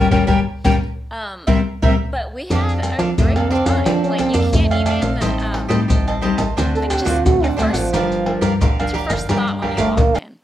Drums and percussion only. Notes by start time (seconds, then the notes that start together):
0.12 surdo
0.28 surdo
0.65 surdo
1.48 surdo
1.83 surdo
2.51 pandeiro, maracas, surdo
2.69 pandeiro, maracas
2.83 pandeiro, tamborim, maracas
2.99 pandeiro, maracas, surdo
3.18 pandeiro, maracas, surdo
3.36 pandeiro, tamborim, maracas
3.51 pandeiro
3.66 pandeiro, tamborim, maracas, surdo
3.86 pandeiro, tamborim, maracas, surdo
4.04 pandeiro, maracas
4.18 pandeiro, tamborim, maracas, surdo
4.34 pandeiro, maracas, surdo
4.53 pandeiro, maracas, surdo
4.71 pandeiro, tamborim, maracas
4.86 pandeiro, tamborim, maracas, surdo
5.02 pandeiro, maracas
5.21 pandeiro, maracas, surdo
5.39 pandeiro, maracas
5.54 pandeiro, tamborim
5.71 pandeiro, maracas, surdo
5.90 pandeiro, maracas, surdo
6.08 pandeiro, tamborim, maracas
6.22 pandeiro
6.38 pandeiro, tamborim, maracas, surdo
6.58 pandeiro, tamborim, maracas, surdo
6.75 pandeiro, maracas
6.90 pandeiro, tamborim, maracas, surdo
7.06 pandeiro, maracas, surdo
7.26 pandeiro, maracas, surdo
7.44 pandeiro, tamborim, maracas
7.59 pandeiro, tamborim, maracas, surdo
7.74 pandeiro, maracas
7.94 pandeiro, maracas, surdo
8.12 pandeiro, maracas
8.26 pandeiro, tamborim
8.42 pandeiro, maracas, surdo
8.61 pandeiro, maracas, surdo
8.79 pandeiro, tamborim, maracas
8.94 pandeiro
9.10 pandeiro, tamborim, maracas, surdo
9.29 pandeiro, tamborim, maracas, surdo
9.47 pandeiro, maracas
9.62 pandeiro, tamborim, surdo
9.78 pandeiro, maracas, surdo
9.97 pandeiro, maracas, surdo
10.15 pandeiro, tamborim, maracas